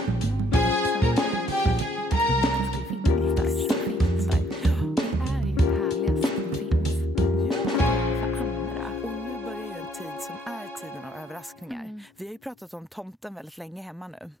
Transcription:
Already playing: reed electric piano C#4 F4 G#4 C5
0.07 fingered electric bass A#1, high conga
0.21 fingered electric bass G#1, closed hi-hat, low conga
0.39 high conga
0.52 fingered electric bass A#1, reed electric piano C#4 F4 G#4, string section G#4 G#5, kick, closed hi-hat, muted conga
0.58 reed electric piano C5
0.72 muted conga
0.85 muted fingered electric bass stroke, closed hi-hat
1.02 fingered electric bass A#2, string section A#4 A#5, kick
1.16 string section G#4 G#5, snare, closed hi-hat, muted conga
1.33 muted conga, high conga
1.48 string section G4 G5, muted fingered electric bass stroke, open hi-hat, low conga
1.66 fingered electric bass A#1, kick, high conga
1.79 string section G#4 G#5, closed hi-hat, low conga
1.98 muted conga
2.11 string section A#4 A#5, muted fingered electric bass stroke, kick, closed hi-hat, high conga
2.28 fingered electric bass C2, high conga
2.42 snare, closed hi-hat, muted conga
2.60 high conga
2.73 closed hi-hat, low conga
2.90 high conga
3.04 fingered electric bass D#2, reed electric piano C#4 F4, kick, closed hi-hat, muted conga
3.08 reed electric piano G4 A#4
3.24 muted conga
3.37 kick, closed hi-hat
3.69 snare, closed hi-hat
3.87 high conga
4.00 fingered electric bass F2, kick, snare, closed hi-hat, low conga
4.19 high conga
4.31 kick, closed hi-hat, muted conga, low conga
4.50 snare, muted conga
4.65 fingered electric bass D#2, kick, closed hi-hat, high conga
4.81 fingered electric bass D#3, high conga
4.97 snare, closed hi-hat
5.13 fingered electric bass D#2, muted conga, high conga
5.26 fingered electric bass C#2, closed hi-hat, low conga
5.43 high conga
5.57 fingered electric bass D#2, reed electric piano C#4 F4, kick, closed hi-hat, muted conga
5.61 reed electric piano G4 A#4
5.76 muted conga
5.91 muted fingered electric bass stroke, closed hi-hat
6.08 fingered electric bass D#3, kick
6.21 snare, closed hi-hat, muted conga
6.38 muted conga, high conga
6.52 muted fingered electric bass stroke, closed hi-hat, low conga
6.71 fingered electric bass D#2, kick, high conga
6.85 closed hi-hat, muted conga, low conga
7.15 fingered electric bass F2, reed electric piano C#4 F4 G4 A#4, kick, closed hi-hat, high conga
7.34 high conga
7.50 snare
7.65 snare, muted conga, high conga
7.74 reed electric piano C#4
7.79 fingered electric bass A#1, reed electric piano F4 G#4, string section F4 C#5 G#5, kick, crash, high conga
7.86 reed electric piano C5

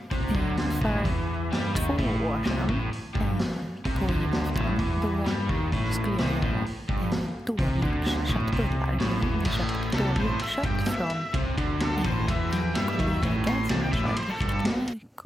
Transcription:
0.11 picked electric bass C2, overdriven electric guitar C3, kick, open hi-hat
0.35 picked electric bass D2, overdriven electric guitar D3, kick
0.57 snare, open hi-hat
0.81 picked electric bass A1, overdriven electric guitar A2, kick
1.05 picked electric bass E2, overdriven electric guitar E3, kick, open hi-hat
1.52 picked electric bass G2, overdriven electric guitar G3, snare, open hi-hat
1.73 picked electric bass D#2, overdriven electric guitar D#3, kick
1.98 picked electric bass A1, overdriven electric guitar A2, kick, open hi-hat
2.45 picked electric bass C2, overdriven electric guitar C3, snare, open hi-hat
2.69 picked electric bass A1, overdriven electric guitar A2, kick
2.91 muted picked electric bass stroke, muted overdriven electric guitar stroke, open hi-hat
3.14 picked electric bass G1, overdriven electric guitar G2, kick
3.39 snare, open hi-hat
3.51 snare
3.85 picked electric bass C2, overdriven electric guitar C3, kick, open hi-hat
4.09 picked electric bass D2, overdriven electric guitar D3, kick
4.33 snare, open hi-hat
4.55 picked electric bass A1, overdriven electric guitar A2, kick
4.79 picked electric bass E2, overdriven electric guitar E3, kick, open hi-hat
5.25 picked electric bass G2, overdriven electric guitar G3, snare, open hi-hat
5.49 picked electric bass D#2, overdriven electric guitar D#3, kick
5.72 picked electric bass A1, overdriven electric guitar A2, kick, open hi-hat
5.84 snare
6.18 picked electric bass C2, overdriven electric guitar C3, snare, open hi-hat
6.42 picked electric bass A1, overdriven electric guitar A2, kick
6.66 muted overdriven electric guitar stroke, muted picked electric bass stroke, open hi-hat
6.89 picked electric bass G1, overdriven electric guitar G2, kick
7.11 snare, open hi-hat
7.59 picked electric bass C2, overdriven electric guitar C3, kick, open hi-hat
7.82 picked electric bass D2, overdriven electric guitar D3, kick
8.06 snare, open hi-hat
8.29 picked electric bass A1, overdriven electric guitar A2, kick
8.53 picked electric bass C2, overdriven electric guitar C3, kick, open hi-hat
8.99 picked electric bass A1, overdriven electric guitar A2, snare, open hi-hat
9.22 picked electric bass E2, overdriven electric guitar E3, kick
9.45 picked electric bass A1, overdriven electric guitar A2, kick, crash
9.69 ride
9.92 picked electric bass C2, overdriven electric guitar C3, lead electric guitar A4, snare, ride
10.16 picked electric bass A1, overdriven electric guitar A2, kick, ride
10.20 lead electric guitar C5
10.39 lead electric guitar E5, muted picked electric bass stroke, muted overdriven electric guitar stroke, ride
10.63 picked electric bass G1, overdriven electric guitar G2, lead electric guitar G5, kick, ride
10.86 lead electric guitar E5, snare, ride
11.10 ride
11.34 picked electric bass C2, overdriven electric guitar C3, kick, ride
11.58 picked electric bass D2, overdriven electric guitar D3, kick, ride
11.80 lead electric guitar A4, snare, ride
12.04 picked electric bass A1, overdriven electric guitar A2, lead electric guitar C5, kick, ride
12.28 picked electric bass E2, overdriven electric guitar E3, lead electric guitar E5, kick, ride
12.52 lead electric guitar G5, ride
12.74 picked electric bass G2, overdriven electric guitar G3, lead electric guitar E5, snare, ride
12.99 picked electric bass D#2, overdriven electric guitar D#3, kick, ride
13.23 picked electric bass A1, overdriven electric guitar A2, kick, ride
13.47 lead electric guitar C6, ride
13.69 picked electric bass C2, overdriven electric guitar C3, lead electric guitar A5, snare, ride
13.81 lead electric guitar G5
13.92 picked electric bass A1, overdriven electric guitar A2, lead electric guitar E5, kick, ride
14.05 lead electric guitar D5, snare
14.17 lead electric guitar C5, muted overdriven electric guitar stroke, ride
14.30 lead electric guitar A4
14.40 picked electric bass G1, overdriven electric guitar G2, lead electric guitar A4, kick, ride
14.65 snare, ride
14.88 ride

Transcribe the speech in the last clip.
Eh, för två år sedan eh, på julafton. Då skulle jag göra eh, dovhjortsköttbullar. Mm. Det är köpt dovhjortskött från eh, en kollega som har så här jaktmark.